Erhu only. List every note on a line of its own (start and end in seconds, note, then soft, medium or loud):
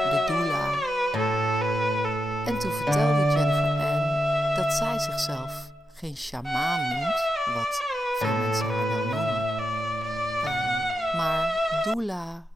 0.00 0.30 E5 medium
0.29 0.75 D5 medium
0.73 1.16 B4 medium
1.17 1.62 A4 medium
1.61 2.06 B4 medium
2.05 2.47 A4 medium
2.48 2.93 B4 medium
2.91 3.37 D5 medium
3.35 3.78 E5 medium
3.79 5.54 E5 medium
6.47 6.93 F#5 medium
6.91 7.38 E5 medium
7.37 7.82 D5 medium
7.81 8.26 B4 medium
8.24 8.62 A4 medium
8.61 8.71 D5 soft
8.69 9.15 B4 medium
9.13 9.49 E5 medium
9.49 9.60 E5 medium
9.58 10.02 D5 medium
10.03 10.48 D5 medium
10.46 10.91 F#5 medium
10.90 11.94 E5 medium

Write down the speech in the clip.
de doula. En toen vertelde Jennifer Ann dat zij zichzelf geen shamaan noemt, wat veel mensen haar wel noemen, um, maar doula